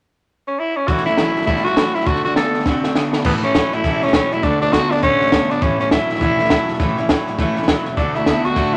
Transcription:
0.48 tenor saxophone C#4
0.59 tenor saxophone E4
0.76 tenor saxophone C#4
0.88 steel-string acoustic guitar A2 E3 A3 C#4 E4, tenor saxophone F#4, kick, snare
0.97 snare
1.06 steel-string acoustic guitar A3 C#4 E4, tenor saxophone E4, snare
1.17 clean electric guitar A2 F#3, steel-string acoustic guitar E3 A3 C#4 E4, snare, hi-hat pedal
1.36 steel-string acoustic guitar A3 C#4 E4, snare
1.42 snare
1.46 steel-string acoustic guitar A2 E3 A3 C#4 E4, clean electric guitar G3, tenor saxophone E4, kick, snare
1.57 snare
1.64 steel-string acoustic guitar A3 C#4 E4, tenor saxophone F#4, snare
1.76 clean electric guitar A2 F#3, steel-string acoustic guitar E3 A3 C#4 E4, snare, hi-hat pedal
1.95 steel-string acoustic guitar A3 C#4 E4, tenor saxophone E4, snare
2.01 snare
2.06 steel-string acoustic guitar D3 A3 D4 F#4, tenor saxophone F#4, kick, snare
2.15 snare
2.24 steel-string acoustic guitar A3 D4 F#4, tenor saxophone F#4, snare
2.36 steel-string acoustic guitar D3 A3 D4 F#4, clean electric guitar B3, tenor saxophone A4, snare, hi-hat pedal
2.54 steel-string acoustic guitar A3 D4 F#4, snare
2.60 snare
2.66 steel-string acoustic guitar D3 A3 D4 F#4, clean electric guitar C4, kick, snare
2.84 steel-string acoustic guitar A3 D4 F#4, snare
2.95 steel-string acoustic guitar D3 A3 D4 F#4, clean electric guitar B3, snare, hi-hat pedal
3.13 steel-string acoustic guitar A3 D4 F#4, snare
3.24 double bass A1, steel-string acoustic guitar A2 E3 A3 C#4 E4, tenor saxophone B3, kick, snare, crash
3.43 steel-string acoustic guitar A3 C#4 E4, tenor saxophone C#4, snare
3.54 clean electric guitar A2 F#3, steel-string acoustic guitar E3 A3 C#4 E4, kick, snare, hi-hat pedal
3.72 double bass A1, steel-string acoustic guitar A3 C#4 E4, tenor saxophone E4, snare
3.84 double bass E1, steel-string acoustic guitar A2 E3 A3 C#4 E4, kick, snare
4.02 steel-string acoustic guitar A3 C#4 E4, tenor saxophone C#4, snare
4.07 snare
4.13 clean electric guitar A2 F#3, steel-string acoustic guitar E3 A3 C#4 E4, tenor saxophone C#4, kick, snare, hi-hat pedal
4.31 double bass E1, steel-string acoustic guitar A3 C#4 E4, tenor saxophone E4, snare
4.43 double bass D2, steel-string acoustic guitar D3 A3 D4 F#4, tenor saxophone D4, kick, snare
4.61 steel-string acoustic guitar A3 D4 F#4, tenor saxophone D4, snare
4.72 steel-string acoustic guitar D3 A3 D4 F#4, clean electric guitar B3, tenor saxophone F#4, kick, snare, hi-hat pedal
4.90 double bass D2, steel-string acoustic guitar A3 D4 F#4, tenor saxophone D4, snare
4.97 snare
5.02 double bass A1, steel-string acoustic guitar D3 A3 D4 F#4, tenor saxophone C#4, kick, snare
5.20 steel-string acoustic guitar A3 D4 F#4, snare
5.26 snare
5.32 steel-string acoustic guitar D3 A3 D4 F#4, clean electric guitar B3, kick, snare, hi-hat pedal
5.50 double bass A1, steel-string acoustic guitar A3 D4 F#4, tenor saxophone D4, snare
5.61 double bass A1, steel-string acoustic guitar A2 E3 A3 C#4 E4, tenor saxophone C#4, kick, snare
5.80 steel-string acoustic guitar A3 C#4 E4, tenor saxophone C#4, snare
5.91 clean electric guitar A2 F#3, steel-string acoustic guitar E3 A3 C#4 E4, tenor saxophone E4, kick, snare, hi-hat pedal
6.09 double bass A1, steel-string acoustic guitar A3 C#4 E4, snare
6.15 snare
6.21 double bass E1, steel-string acoustic guitar A2 E3 A3 C#4 E4, kick, snare
6.39 steel-string acoustic guitar A3 C#4 E4, snare
6.45 snare
6.50 clean electric guitar A2 F#3, steel-string acoustic guitar E3 A3 C#4 E4, kick, snare, hi-hat pedal
6.68 double bass E1, steel-string acoustic guitar A3 C#4 E4, snare
6.74 snare
6.79 double bass A1, steel-string acoustic guitar A2 E3 A3 C#4 E4, kick, snare
6.97 steel-string acoustic guitar A3 C#4 E4, snare
7.09 clean electric guitar A2 F#3, steel-string acoustic guitar E3 A3 C#4 E4, kick, snare, hi-hat pedal
7.27 double bass A1, steel-string acoustic guitar A3 C#4 E4, snare
7.38 double bass E1, steel-string acoustic guitar A2 E3 A3 C#4 E4, kick, snare
7.56 steel-string acoustic guitar A3 C#4 E4, snare
7.62 snare
7.68 clean electric guitar A2 F#3, steel-string acoustic guitar E3 A3 C#4 E4, kick, snare, hi-hat pedal
7.85 double bass E1, steel-string acoustic guitar A3 C#4 E4, snare
7.97 double bass D2, steel-string acoustic guitar D3 A3 D4 F#4, tenor saxophone D4, kick, snare
8.15 steel-string acoustic guitar A3 D4 F#4, tenor saxophone E4, snare
8.26 steel-string acoustic guitar D3 A3 D4 F#4, clean electric guitar B3, kick, snare, hi-hat pedal
8.44 double bass D2, steel-string acoustic guitar A3 D4 F#4, tenor saxophone F#4, snare
8.56 double bass A1, steel-string acoustic guitar D3 A3 D4 F#4, kick, snare
8.73 steel-string acoustic guitar F#4

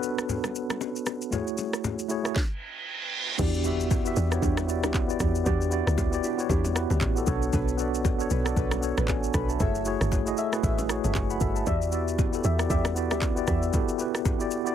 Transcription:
Already playing: tine electric piano B3 D4 F#4 A4 B4 C#5
0.03 shaker
0.18 cross-stick, shaker
0.29 low conga, shaker
0.44 cross-stick, low bongo, shaker
0.56 shaker
0.70 cross-stick, low bongo, shaker
0.81 high bongo, shaker
0.96 shaker
1.06 cross-stick, high bongo, shaker
1.22 shaker
1.31 tine electric piano A3 E4 F#4 G#4 C#5, low conga, shaker
1.47 shaker
1.58 low bongo, shaker
1.73 cross-stick, shaker
1.84 high bongo, low conga, shaker
1.99 shaker
2.08 tine electric piano A3 E4 F#4 G#4 C#5, shaker
2.23 tine electric piano A3 E4 F#4 G#4 C#5, cross-stick, shaker
2.36 kick, snare, reverse cymbal
3.38 log drum bass E2, tine electric piano B3 E4 F#4 G4 D5, synth stab D4 E4 G4, kick, crash, impact, low conga, shaker
3.54 shaker
3.64 tine electric piano B3 E4 F#4 G4 E5, shaker
3.80 shaker
3.91 kick, high bongo, low conga, shaker
4.04 tine electric piano B3 E4 F#4 G4 E5, shaker
4.16 log drum bass E2, synth stab D4 E4 G4, shaker
4.30 tine electric piano B3 E4 F#4 G4 C#5, cross-stick, shaker
4.42 log drum bass E2, synth stab D4 E4 G4, kick, low conga, shaker
4.57 cross-stick, low bongo, shaker
4.67 tine electric piano B3 E4 F#4 G4 D5, shaker
4.83 log drum bass D2, synth stab D4 E4 G4, cross-stick, low bongo, shaker
4.94 kick, clap, high bongo, shaker
5.07 tine electric piano B3 E4 F#4 G4 D5, shaker
5.20 log drum bass E2, synth stab D4 E4 G4, kick, cross-stick, shaker
5.35 shaker
5.44 log drum bass E2, tine electric piano B3 E4 F#4 G4 D5, synth stab D4 E4 G4, kick, low conga, shaker
5.61 shaker
5.70 tine electric piano B3 E4 F#4 G4 D5, shaker
5.87 log drum bass D2, cross-stick, shaker
5.98 kick, high bongo, low conga, shaker
6.11 tine electric piano B3 E4 F#4 G4 D5, shaker
6.24 synth stab D4 E4 G4, shaker
6.37 tine electric piano B3 E4 F#4 G4 C#5, shaker
6.49 log drum bass E2, synth stab D4 E4 G4, kick, low conga, shaker
6.64 low bongo, shaker
6.74 tine electric piano B3 E4 F#4 G4 B4, cross-stick, shaker
6.90 log drum bass D2, synth stab D4 E4 G4, low bongo, shaker
7.01 log drum bass A1, kick, clap, high bongo, shaker
7.15 tine electric piano B3 E4 F#4 G4 A4, shaker
7.26 log drum bass B1, tine electric piano B3 D4 F#4 A4 C#5, synth stab D4 A4 B4, kick, shaker
7.42 shaker
7.53 log drum bass B1, synth stab D4 A4 B4, kick, low conga, shaker
7.68 shaker
7.77 tine electric piano B3 D4 F#4 A4 D5, shaker
7.95 shaker
8.05 kick, high bongo, low conga, shaker
8.18 tine electric piano B3 D4 F#4 A4 C#5, shaker
8.31 log drum bass B1, synth stab D4 A4 B4, shaker
8.44 tine electric piano B3 D4 F#4 A4 D5, cross-stick, shaker
8.56 log drum bass B1, synth stab D4 A4 B4, kick, low conga, shaker
8.71 cross-stick, low bongo, shaker
8.81 tine electric piano B3 D4 F#4 A4 C#5, shaker
8.97 log drum bass A1, synth stab D4 A4 B4, cross-stick, low bongo, shaker
9.08 tine electric piano D5 G#5, kick, clap, high bongo, shaker
9.23 shaker
9.34 log drum bass B1, synth stab D4 A4 B4, tine electric piano F#5 B5, kick, cross-stick, shaker
9.49 tine electric piano E5 A5, shaker
9.59 log drum bass F#1, tine electric piano A3 E4 F#4 G#4 C#5, synth stab F#4 A4 E5, kick, low conga, shaker
9.75 shaker
9.85 tine electric piano A3 E4 F#4 G#4 C#5, shaker
10.01 log drum bass G1, cross-stick, shaker
10.12 kick, high bongo, low conga, shaker
10.25 tine electric piano A3 E4 F#4 G#4 D#5, shaker
10.37 synth stab F#4 A4 E5, shaker
10.51 tine electric piano A3 E4 F#4 G#4 B4, cross-stick, shaker
10.63 log drum bass A1, synth stab F#4 A4 E5, kick, low conga, shaker
10.78 low bongo, shaker
10.88 tine electric piano A3 E4 F#4 G#4 C#5, cross-stick, shaker
11.04 log drum bass G1, synth stab F#4 A4 E5, low bongo, shaker
11.15 log drum bass F#1, tine electric piano G#5 C#6, kick, clap, high bongo, shaker
11.30 tine electric piano F#5 B5, shaker
11.41 log drum bass G1, synth stab F#4 A4 E5, kick, shaker
11.56 tine electric piano E5 A5, shaker
11.65 log drum bass E2, tine electric piano B3 D5, synth stab G4 D5 E5, kick, low conga, shaker
11.82 shaker
11.91 tine electric piano B3 E4 F#4 G4 D5, shaker
12.08 shaker
12.19 kick, high bongo, low conga, shaker
12.32 tine electric piano B3 E4 F#4 G4 A4, shaker
12.44 log drum bass E2, synth stab G4 D5 E5, shaker
12.58 tine electric piano B3 E4 F#4 G4 D5, cross-stick, shaker
12.70 log drum bass E2, synth stab G4 D5 E5, kick, low conga, shaker
12.85 cross-stick, low bongo, shaker
12.95 tine electric piano B3 E4 F#4 G4 D5, shaker
13.11 log drum bass D2, synth stab G4 D5 E5, cross-stick, low bongo, shaker
13.22 kick, clap, high bongo, shaker
13.35 tine electric piano B3 E4 F#4 G4 D5, shaker
13.47 log drum bass E2, synth stab G4 D5 E5, kick, cross-stick, shaker
13.63 shaker
13.72 tine electric piano B3 E4 F#4 G4 A4, kick, low conga, shaker
13.89 shaker
13.98 tine electric piano B3 E4 F#4 G4 B4, shaker
14.15 cross-stick, shaker
14.25 kick, high bongo, low conga, shaker
14.39 tine electric piano B3 E4 F#4 G4 D5, shaker
14.51 shaker
14.64 tine electric piano B3 E4 F#4 G4 D5, shaker

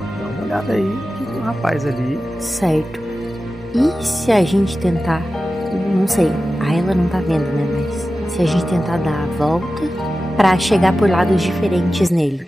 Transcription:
Already playing: double bass section G#1, cello section G#2, grand piano G#2 G3 D#4 C5
0.01 viola section G3, violin section D#4 C5, cor anglais F5
0.16 grand piano G3
0.41 double bass section G#1, cello section G#2, viola section G3, violin section D#4 C5, grand piano D#4, cor anglais D#5
0.70 grand piano G3
0.83 viola section G3, violin section D#4 C5
0.99 grand piano D#4
1.26 double bass section A#1, cello section A#2, grand piano A#2, viola section F3, violin section A#3 A#4, cor anglais D5
1.56 grand piano A#3
1.71 viola section F3, violin section A#3 A#4
1.85 grand piano F4
2.13 double bass section A#1, cello section A#2, viola section F3, violin section A#3 A#4, grand piano A#3
2.42 grand piano A#4
2.55 viola section F3, violin section A#3 C5
2.71 grand piano A#3
2.95 double bass section A#1, cello section A#2, viola section F3, violin section A#3 D5, grand piano A#4
3.21 grand piano A#3
3.37 viola section F3, violin section A#3 A#4
3.47 grand piano A#4
3.75 grand piano D#2 A#4 D#5, cello section D#2, double bass section D#2
3.79 grand piano G4
4.01 grand piano A#2
4.17 viola section G3, violin section A#3 A#4
4.27 grand piano G3
4.56 cello section D#2, double bass section D#2, grand piano A#3
4.83 grand piano A#4
4.95 viola section G3, violin section A#3 A#4, grand piano F5
5.07 grand piano A#3
5.32 double bass section D#2, cello section D#2, grand piano A#4 D#5 G5
5.57 grand piano A#3
5.72 viola section G3, violin section A#3 A#4
5.83 grand piano G3
6.09 cello section D2, double bass section D2, grand piano D2 A#4 D5 F5, viola section G#3, violin section A#3 A#4
6.34 grand piano D3
6.49 viola section G#3, violin section A#3 A#4
6.61 grand piano G#3
6.87 cello section D2, double bass section D2, grand piano A#3
7.15 grand piano A#4
7.29 viola section G#3, violin section A#3 A#4, grand piano G#4 A#4 D5
7.41 grand piano A#3
7.68 double bass section D2, cello section D2, grand piano A#4
7.95 grand piano A#3
8.08 viola section G#3, violin section A#3 A#4
8.21 grand piano G#3
8.45 grand piano D#2 G4 A#4 D#5, cello section D#2, double bass section D#2, timpani D#3
8.70 grand piano A#2
8.84 viola section G3, violin section A#3 A#4
8.95 grand piano G3
9.20 double bass section D#2, cello section D#2, grand piano A#3
9.46 grand piano A#4
9.60 viola section G3, violin section A#3 A#4, grand piano C6
9.71 grand piano A#3
9.94 double bass section D#2, cello section D#2, grand piano A#4 A#5
9.99 grand piano D#5 G5
10.19 grand piano A#3
10.33 viola section G3, violin section A#3 A#4
10.44 grand piano G3
10.69 double bass section F1, grand piano F2 D5 F5 G#5, cello section F2, viola section G#3, violin section D4 A#4
10.96 grand piano F3
11.07 viola section G#3, violin section D4 A#4, grand piano A#4 D5 F5
11.21 grand piano G#3
11.46 double bass section F1, cello section F2, grand piano D4
11.71 grand piano A#4
11.83 viola section G#3, violin section D4 A#4
11.95 grand piano D4

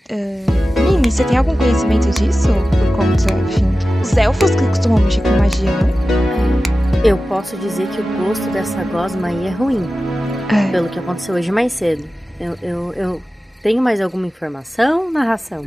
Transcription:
0.48 sub bass C#2, supersaw synth C#3 B3 E4, synth keys B3 E4 G#4 C#5, kick
0.76 sub bass C#2, synth keys B3 E4 G#4 C#5
0.90 kick
1.04 finger snap
1.18 synth keys B3 E4 G#4 B4
1.32 sub bass C#2, kick
1.60 synth keys B3 E4 G#4 C#5
1.88 sub bass C#2
2.16 sub bass C#2, finger snap
2.44 synth keys B3 E4 G#4 C#5, kick
2.72 sub bass F#2, supersaw synth F#3 A4, synth keys A3 E4 F#4 C#5, kick
3.00 sub bass F#2, synth keys A3 E4 F#4 E5
3.14 kick
3.29 finger snap
3.57 sub bass F#2, kick
4.12 sub bass F#2, synth keys G#5, kick
4.40 sub bass F#2, synth keys A3 E4 F#4 B4 E5, finger snap
4.97 sub bass B1, supersaw synth D#3 B3 C#4, synth keys B3 D#4 F#4 C#5, kick
5.25 sub bass B1, synth keys B3 D#4 F#4 C#5
5.39 kick
5.53 finger snap
5.67 synth keys B3 D#4 F#4 C#5
5.81 sub bass B1, kick
6.09 synth keys B3 D#4 F#4 B4
6.37 sub bass B1
6.65 sub bass B1, finger snap
6.93 synth keys B3 D#4 F#4 C#5, kick
7.21 supersaw synth G#3 A3 C#4
9.45 supersaw synth C#3 B3 E4

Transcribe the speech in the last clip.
Ah, Nini, você tem algum conhecimento disso? Por conta, enfim. Os elfos que costumam mexer com magia, não? Eu posso dizer que o gosto dessa gosma aí é ruim. Pelo que aconteceu hoje mais cedo. Eu, eu, eu tenho mais alguma informação, narração?